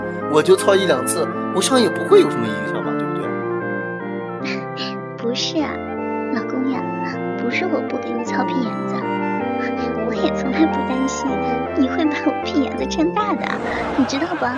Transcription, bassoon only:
0.00 0.17 G#2 medium
0.22 0.54 G#2 medium
0.59 0.92 G#2 medium
0.96 1.29 A2 loud
1.33 1.67 A2 medium
1.71 2.04 A2 loud
2.09 2.42 D3 loud
2.46 2.80 D3 medium
2.84 3.18 D3 medium
3.23 3.57 A#2 medium
3.61 3.96 A#2 medium
4.01 4.35 A#2 medium
4.40 4.75 C3 medium
4.79 5.14 C3 medium
5.19 5.54 C3 medium
5.58 5.94 F2 medium
5.97 6.36 G2 medium
6.35 6.73 A#2 medium
6.74 7.11 A2 medium
7.12 7.50 A#2 medium
7.51 7.88 A2 medium
7.89 8.26 G2 medium
8.26 8.63 A2 medium
8.65 9.04 C3 medium
9.02 9.39 A#2 loud
9.39 9.79 G2 loud
9.78 10.15 E2 loud
10.15 10.54 D#2 loud
10.53 10.90 F2 medium
10.90 11.27 D2 loud
11.28 11.67 E2 loud
11.65 12.03 F2 medium
12.04 12.41 G2 medium
12.42 12.82 F2 medium
12.81 13.18 C2 medium
13.19 13.59 G2 medium
13.58 13.97 F2 medium

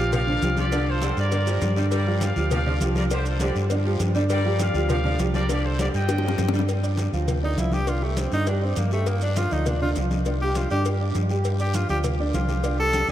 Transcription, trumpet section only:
0.00 0.12 D5 medium
0.00 0.11 F5 loud
0.14 0.55 D5 medium
0.14 0.55 F5 loud
0.59 0.86 G4 medium
0.59 0.86 D5 loud
0.89 1.18 A4 medium
0.89 1.18 C5 loud
1.19 1.74 A#4 medium
1.19 1.73 D5 loud
1.93 2.20 A#4 medium
1.93 2.20 D5 loud
2.23 2.52 D5 medium
2.23 2.51 F5 loud
2.52 2.80 D5 medium
2.52 2.79 F5 loud
2.97 3.04 A#4 medium
2.97 3.03 D5 medium
3.12 3.25 G4 medium
3.12 3.25 C5 medium
3.27 3.40 A4 medium
3.27 3.40 C5 medium
3.42 3.56 G4 medium
3.42 3.56 D5 medium
4.31 4.58 A#4 medium
4.31 4.58 D5 loud
4.62 4.88 D5 medium
4.62 4.88 F5 loud
4.91 5.18 D5 medium
4.91 5.18 F5 loud
5.35 5.49 A#4 medium
5.35 5.48 D5 loud
5.51 5.64 G4 medium
5.51 5.64 D5 loud
5.65 5.80 A4 medium
5.65 5.79 C5 medium
5.80 5.87 G4 medium
5.80 5.87 D5 loud
5.96 6.51 D#5 medium
5.96 6.50 G5 loud

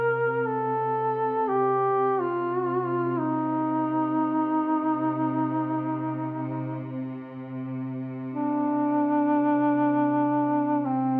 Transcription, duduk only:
0.00 0.41 A#4 medium
0.41 0.48 A#4 medium
0.47 1.50 A4 medium
1.48 2.22 G4 medium
2.21 3.20 F4 medium
3.19 7.08 D#4 medium
8.34 10.87 D4 loud
10.85 11.19 C4 medium

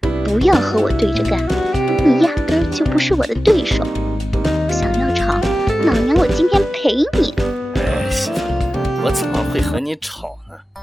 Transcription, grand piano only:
0.03 0.24 G3 medium
0.03 0.24 B3 medium
0.03 0.24 D4 medium
0.03 0.24 E4 loud
0.27 0.34 D4 soft
0.27 0.35 E4 soft
0.42 0.71 G3 medium
0.42 0.71 B3 medium
0.42 0.72 D4 medium
0.42 0.72 F#4 medium
0.77 0.97 G3 medium
0.77 0.98 B3 medium
0.77 0.98 D4 medium
0.77 0.98 F#4 medium
1.01 1.08 D4 soft
1.01 1.09 E4 soft
1.49 1.71 G3 medium
1.49 1.71 B3 medium
1.49 1.71 D4 medium
1.49 1.72 G4 medium
1.75 1.82 G4 soft
1.87 1.97 G3 medium
1.87 1.97 B3 medium
1.87 1.97 D4 medium
1.87 1.98 E4 loud
1.98 2.19 G3 medium
1.98 2.20 B3 medium
1.98 2.20 D4 medium
1.98 2.20 E4 medium
2.21 2.29 D4 soft
2.21 2.30 G4 soft
2.35 2.66 G3 medium
2.35 2.66 B3 medium
2.35 2.66 D4 medium
2.35 2.66 E4 medium
2.70 2.92 G3 medium
2.70 2.93 B3 medium
2.70 2.93 D4 medium
2.70 2.93 F#4 medium
2.97 3.04 D4 soft
2.97 3.05 E4 soft
3.46 3.67 G3 medium
3.46 3.67 B3 medium
3.46 3.68 D4 medium
3.46 3.68 E4 medium
3.71 4.12 G3 medium
3.71 4.12 A#3 medium
3.71 4.12 C4 medium
3.71 4.12 D#4 loud
4.19 4.26 C4 soft
4.19 4.27 D#4 soft
4.33 4.63 G3 medium
4.33 4.63 A#3 medium
4.33 4.63 C4 medium
4.33 4.64 D#4 medium
4.69 4.90 G3 medium
4.69 4.90 A#3 medium
4.69 4.90 C4 medium
4.69 4.90 D#4 medium
4.93 5.00 C4 soft
4.93 5.01 D4 soft
5.42 5.63 G3 medium
5.42 5.63 A#3 medium
5.42 5.63 C4 medium
5.42 5.63 F4 medium
5.66 5.73 C4 soft
5.66 5.74 D#4 soft
5.79 5.88 G3 medium
5.79 5.89 A#3 medium
5.79 5.89 C4 medium
5.79 5.89 D#4 loud
5.91 6.00 G3 medium
5.91 6.00 B3 medium
5.91 6.00 D4 medium
6.16 6.25 G3 medium
6.16 6.24 B3 medium
6.16 6.25 D4 medium
6.29 6.36 G3 medium
6.29 6.36 B3 medium
6.29 6.36 D4 medium
6.53 6.61 G3 medium
6.53 6.61 B3 medium
6.53 6.61 D4 medium
7.13 7.22 G3 medium
7.13 7.22 B3 medium
7.13 7.22 D4 medium
7.37 7.46 G3 loud
7.37 7.46 B3 medium
7.37 7.46 D4 medium
7.75 7.83 G3 medium
7.75 7.83 B3 medium
7.75 7.83 D4 medium
7.85 7.97 F3 medium
7.85 7.97 A3 medium
7.85 7.98 A#3 medium
7.85 7.98 D4 medium
7.99 8.05 A#3 soft
7.99 8.06 D4 soft
8.24 8.63 F3 medium
8.24 8.64 A3 medium
8.24 8.64 A#3 medium
8.24 8.64 D4 medium
8.73 8.83 F3 medium
8.73 8.83 A3 medium
8.73 8.82 A#3 medium
8.73 8.83 D4 medium
8.84 8.91 A#3 soft
8.84 8.92 C4 soft
8.98 9.28 F3 medium
8.98 9.28 A3 medium
8.98 9.28 A#3 medium
8.98 9.28 F4 medium
9.33 9.45 F3 medium
9.33 9.45 A3 medium
9.33 9.45 A#3 medium
9.33 9.45 C4 medium
9.47 9.53 A#3 soft
9.47 9.53 F4 soft
9.58 9.78 C#3 medium
9.58 9.78 F3 medium
9.58 9.78 G#3 medium
9.58 9.78 C4 medium

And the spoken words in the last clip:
不要和我对着干。你压根儿就不是我的对手。想要吵，老娘我今天陪你。哎，媳妇儿，我怎么会和你吵呢？